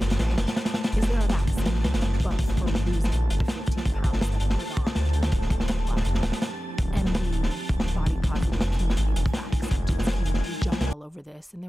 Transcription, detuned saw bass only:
0, 0, Header, 1, 2, 480
1, 0, Start_track
1, 0, Tempo, 365854
1, 1218, Time_signature, 4, 2, 24, 8
1, 14339, End_track
2, 0, Start_track
2, 0, Title_t, "Detuned saw bass"
2, 0, Program_c, 0, 39
2, 17, Note_on_c, 0, 30, 101
2, 235, Note_off_c, 0, 30, 0
2, 257, Note_on_c, 0, 33, 107
2, 475, Note_off_c, 0, 33, 0
2, 498, Note_on_c, 0, 30, 86
2, 610, Note_off_c, 0, 30, 0
2, 1216, Note_on_c, 0, 30, 104
2, 1918, Note_off_c, 0, 30, 0
2, 1935, Note_on_c, 0, 30, 101
2, 2179, Note_on_c, 0, 33, 107
2, 2199, Note_off_c, 0, 30, 0
2, 2419, Note_on_c, 0, 37, 108
2, 2438, Note_off_c, 0, 33, 0
2, 2541, Note_on_c, 0, 30, 87
2, 2561, Note_off_c, 0, 37, 0
2, 3119, Note_off_c, 0, 30, 0
2, 3133, Note_on_c, 0, 31, 106
2, 3837, Note_off_c, 0, 31, 0
2, 3855, Note_on_c, 0, 31, 102
2, 4073, Note_off_c, 0, 31, 0
2, 4095, Note_on_c, 0, 34, 108
2, 4313, Note_off_c, 0, 34, 0
2, 4337, Note_on_c, 0, 31, 88
2, 4449, Note_off_c, 0, 31, 0
2, 5057, Note_on_c, 0, 31, 103
2, 5759, Note_off_c, 0, 31, 0
2, 5779, Note_on_c, 0, 31, 102
2, 5995, Note_off_c, 0, 31, 0
2, 6500, Note_on_c, 0, 38, 78
2, 6960, Note_off_c, 0, 38, 0
2, 6983, Note_on_c, 0, 26, 101
2, 7682, Note_off_c, 0, 26, 0
2, 7699, Note_on_c, 0, 26, 98
2, 7915, Note_off_c, 0, 26, 0
2, 7939, Note_on_c, 0, 29, 105
2, 8155, Note_off_c, 0, 29, 0
2, 8177, Note_on_c, 0, 26, 84
2, 8289, Note_off_c, 0, 26, 0
2, 8901, Note_on_c, 0, 26, 98
2, 9601, Note_off_c, 0, 26, 0
2, 9617, Note_on_c, 0, 26, 99
2, 9834, Note_off_c, 0, 26, 0
2, 10094, Note_on_c, 0, 26, 86
2, 10583, Note_on_c, 0, 29, 93
2, 10603, Note_off_c, 0, 26, 0
2, 10797, Note_off_c, 0, 29, 0
2, 10805, Note_on_c, 0, 29, 99
2, 11513, Note_off_c, 0, 29, 0
2, 11535, Note_on_c, 0, 29, 100
2, 11753, Note_off_c, 0, 29, 0
2, 11777, Note_on_c, 0, 32, 107
2, 11994, Note_off_c, 0, 32, 0
2, 12016, Note_on_c, 0, 29, 89
2, 12129, Note_off_c, 0, 29, 0
2, 12741, Note_on_c, 0, 29, 102
2, 13441, Note_off_c, 0, 29, 0
2, 13457, Note_on_c, 0, 29, 102
2, 13674, Note_off_c, 0, 29, 0
2, 14177, Note_on_c, 0, 36, 77
2, 14339, Note_off_c, 0, 36, 0
2, 14339, End_track
0, 0, End_of_file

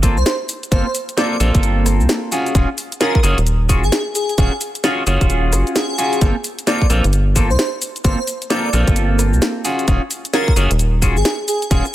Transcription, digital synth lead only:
0, 0, Header, 1, 2, 480
1, 0, Start_track
1, 0, Tempo, 458015
1, 752, Time_signature, 4, 2, 24, 8
1, 12516, End_track
2, 0, Start_track
2, 0, Title_t, "Digital synth lead"
2, 0, Program_c, 0, 84
2, 181, Note_on_c, 0, 72, 95
2, 239, Note_off_c, 0, 72, 0
2, 269, Note_on_c, 0, 72, 79
2, 366, Note_off_c, 0, 72, 0
2, 750, Note_on_c, 0, 72, 89
2, 847, Note_off_c, 0, 72, 0
2, 900, Note_on_c, 0, 72, 71
2, 959, Note_off_c, 0, 72, 0
2, 1232, Note_on_c, 0, 74, 96
2, 1328, Note_off_c, 0, 74, 0
2, 1380, Note_on_c, 0, 74, 79
2, 1439, Note_off_c, 0, 74, 0
2, 3151, Note_on_c, 0, 70, 94
2, 3328, Note_off_c, 0, 70, 0
2, 4023, Note_on_c, 0, 68, 97
2, 4080, Note_off_c, 0, 68, 0
2, 4114, Note_on_c, 0, 68, 78
2, 4209, Note_off_c, 0, 68, 0
2, 4350, Note_on_c, 0, 68, 89
2, 4528, Note_off_c, 0, 68, 0
2, 4591, Note_on_c, 0, 68, 96
2, 4768, Note_off_c, 0, 68, 0
2, 6033, Note_on_c, 0, 68, 97
2, 6573, Note_off_c, 0, 68, 0
2, 6992, Note_on_c, 0, 74, 93
2, 7169, Note_off_c, 0, 74, 0
2, 7862, Note_on_c, 0, 72, 97
2, 7920, Note_off_c, 0, 72, 0
2, 7950, Note_on_c, 0, 72, 77
2, 8047, Note_off_c, 0, 72, 0
2, 8430, Note_on_c, 0, 72, 91
2, 8527, Note_off_c, 0, 72, 0
2, 8578, Note_on_c, 0, 72, 77
2, 8638, Note_off_c, 0, 72, 0
2, 8907, Note_on_c, 0, 74, 95
2, 9005, Note_off_c, 0, 74, 0
2, 9059, Note_on_c, 0, 74, 75
2, 9118, Note_off_c, 0, 74, 0
2, 10832, Note_on_c, 0, 70, 103
2, 11009, Note_off_c, 0, 70, 0
2, 11703, Note_on_c, 0, 68, 95
2, 11760, Note_off_c, 0, 68, 0
2, 11791, Note_on_c, 0, 68, 78
2, 11887, Note_off_c, 0, 68, 0
2, 12031, Note_on_c, 0, 68, 87
2, 12208, Note_off_c, 0, 68, 0
2, 12272, Note_on_c, 0, 68, 90
2, 12449, Note_off_c, 0, 68, 0
2, 12516, End_track
0, 0, End_of_file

